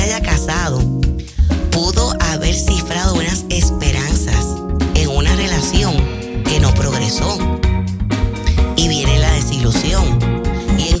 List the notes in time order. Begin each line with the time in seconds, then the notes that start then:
Already playing: F#3 D#4 F4 D#5
0.09 closed hi-hat
0.21 D#2
0.30 F#3 D#4 F4 A#4, kick, closed hi-hat
0.45 muted upright bass stroke
0.56 D#2, closed hi-hat
0.79 C3, closed hi-hat
1.03 D#2, kick, closed hi-hat
1.27 closed hi-hat
1.38 D#2
1.50 F#3 D#4 F4 C#5, snare, closed hi-hat
1.62 D#2
1.74 closed hi-hat
1.85 D#2
1.97 F#3 D#4 F4 D#5, kick, closed hi-hat
2.09 muted upright bass stroke
2.20 D#2, closed hi-hat
2.44 C#2, closed hi-hat
2.67 E2 F#3 D#4 E4 G#4, kick, closed hi-hat
2.91 closed hi-hat
3.04 E2
3.14 F#3 D#4 E4 F#4, snare, closed hi-hat
3.28 E2
3.38 closed hi-hat
3.51 E2
3.62 F#3 D#4 E4 G#4, kick, closed hi-hat
3.75 muted upright bass stroke
3.86 E2, closed hi-hat
4.09 D2, snare, closed hi-hat
4.32 D#2 F#3 C#4 F4 G#4, kick, closed hi-hat
4.56 closed hi-hat
4.69 D#2
4.80 F#3 C#4 F4 G#4, snare, closed hi-hat
4.93 D#2
5.03 closed hi-hat
5.16 D#2
5.27 F#3 C#4 F4 G#4, kick, snare
5.40 muted upright bass stroke, snare
5.51 D#2 A#5
5.63 snare
5.75 C3 F#5, snare
5.87 snare
5.98 G#2 F#3 G#3 B3 D#4 F#4 A#4, kick, crash
6.22 closed hi-hat
6.34 G#2
6.45 F#3 G#3 B3 D#4 F#4 A#4 C#5, muted upright bass stroke, snare, closed hi-hat
6.58 F#2
6.68 B3 D#4 A#4, kick, closed hi-hat
6.82 G#2
6.92 F#3 G#3 B3 D#4 F#4 A#4, closed hi-hat
7.16 D#2 B3 D#4 A#4, snare, closed hi-hat
7.39 D#2 F#3 B3 D#4 A#4, closed hi-hat
7.63 F#2 F#3 B3 D#4 A#4, kick, closed hi-hat
7.87 closed hi-hat
8.00 G#2
8.10 F#3 G#3 B3 D#4 F#4 A#4, snare, closed hi-hat
8.22 G#2
8.33 B3 D#4 A#4, closed hi-hat
8.47 D#2
8.57 F#3 G#3 B3 D#4 F#4 A#4, kick, snare, closed hi-hat
8.80 G#2 F#5, closed hi-hat
9.04 B1 F#3 B3 D#4 A#4 D#5, closed hi-hat
9.27 A#1 F3 F#3 A#3 C#4 F4 G#4, kick, closed hi-hat
9.52 closed hi-hat
9.63 A#1
9.74 F3 F#3 A#3 C#4 F4 G#4 A#4, muted upright bass stroke, snare, closed hi-hat
9.87 F1
9.97 A#3 C#4 G#4, kick, closed hi-hat
10.10 A#1
10.20 F3 F#3 A#3 C#4 F4 G#4 A#4, closed hi-hat
10.44 C#2 A#3 C#4 G#4, closed hi-hat
10.68 C#2 F3 A#3 C#4 G#4, closed hi-hat
10.91 F1 F3 A#3 C#4, kick, closed hi-hat